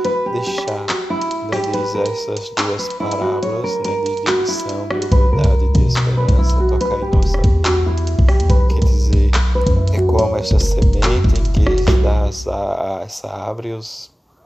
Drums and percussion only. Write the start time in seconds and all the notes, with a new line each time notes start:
0.05 closed hi-hat
0.46 closed hi-hat
0.58 cross-stick
0.68 closed hi-hat
0.89 clap, closed hi-hat
1.21 closed hi-hat
1.31 closed hi-hat
1.52 cross-stick, open hi-hat
1.64 closed hi-hat
1.74 closed hi-hat
2.06 closed hi-hat
2.37 closed hi-hat
2.58 clap, closed hi-hat
2.90 closed hi-hat
3.11 closed hi-hat
3.43 closed hi-hat
3.84 closed hi-hat
4.06 closed hi-hat
4.17 closed hi-hat
4.27 clap, closed hi-hat
4.59 closed hi-hat
4.69 closed hi-hat
4.90 cross-stick
5.02 closed hi-hat
5.12 kick, closed hi-hat
5.44 kick, closed hi-hat
5.75 kick, closed hi-hat
5.96 clap, closed hi-hat
6.29 kick, closed hi-hat
6.50 closed hi-hat
6.81 closed hi-hat
7.13 kick
7.23 closed hi-hat
7.34 cross-stick
7.44 kick, closed hi-hat
7.65 clap, closed hi-hat
7.98 closed hi-hat
8.07 closed hi-hat
8.19 kick
8.29 cross-stick, open hi-hat
8.40 closed hi-hat
8.50 kick, closed hi-hat
8.82 kick, closed hi-hat
9.13 kick, closed hi-hat
9.34 clap, closed hi-hat
9.67 kick, closed hi-hat
9.88 closed hi-hat
10.19 closed hi-hat
10.51 kick
10.61 closed hi-hat
10.82 kick, closed hi-hat
10.93 closed hi-hat
11.03 clap, closed hi-hat
11.24 kick
11.36 closed hi-hat
11.45 closed hi-hat
11.57 kick
11.67 cross-stick
11.78 closed hi-hat
11.88 kick, snare, clap